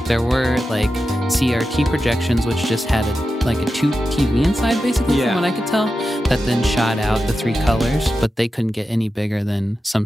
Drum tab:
CC |----------------|----------------|----------------|x---------------|
HH |xxxx-xxxx-xx-xxx|xxxx--xxxxxx--xx|x-xx--xx--------|-xxx-xxxx-xx-xox|
SD |----o--o----o--o|----o--o----o---|----o--o--------|----o--o----o--o|
BD |--o---o---o---o-|--o---o---o-----|--o---o---------|o--o-------o--o-|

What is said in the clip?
There were like CRT projections, which just had a like a tube TV inside, basically, Yeah. from what I could tell, that then shot out the three colors, but they couldn't get any bigger than some